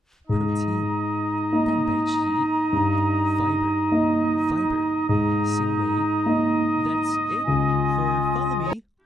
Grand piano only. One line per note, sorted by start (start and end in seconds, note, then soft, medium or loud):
0.29 1.48 G#2 soft
1.52 2.68 A#3 soft
1.52 2.68 D#4 soft
1.52 2.68 D#5 soft
2.72 3.87 G2 soft
3.91 5.05 A#3 soft
3.91 5.05 D#4 soft
3.91 5.06 D#5 soft
5.09 6.23 G#2 soft
6.26 7.42 A#3 soft
6.26 7.42 D#4 soft
6.26 7.42 D#5 soft
7.48 8.67 C#2 soft